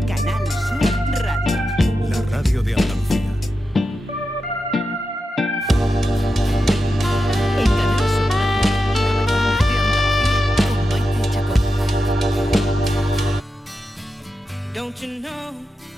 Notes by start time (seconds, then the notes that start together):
Already playing: G1
0.17 D5, closed hi-hat
0.50 F5, closed hi-hat
0.81 G1 F3 A#3 D4 F5, snare, closed hi-hat
1.16 closed hi-hat
1.46 F3 A#3 D4 G5, closed hi-hat
1.79 G1 G2 F3 A3 A#3 D4 F4, kick, closed hi-hat
2.14 closed hi-hat
2.45 G1, kick, closed hi-hat
2.76 G1 F3 A#3 D4, snare, closed hi-hat
3.10 G2 F3 A#3 D4, closed hi-hat
3.42 closed hi-hat
3.76 G2 F3 A#3 D4
4.09 D5
4.43 F5
4.74 F3 A#3 D4 F5
5.38 F3 A#3 D4 G5
5.69 G1 A#3 D4 F4 G4, kick, ride
6.03 ride
6.36 G1, ride
6.67 G1, snare, ride
7.00 F4, ride
7.29 F#4, ride
7.34 G4
7.65 G1 F4, kick, ride
7.98 A4, ride
8.30 G4, ride
8.61 G1, snare, ride
8.95 A4, ride
9.27 A#4, ride
9.60 G1 D4 F4 G4 A#4 D5, kick, ride
9.93 ride
10.24 G1, ride
10.57 G1, snare, ride
10.91 ride
11.24 ride
11.55 G1, kick, ride
11.89 ride
12.21 ride
12.52 G1, snare, ride
12.86 ride
13.18 ride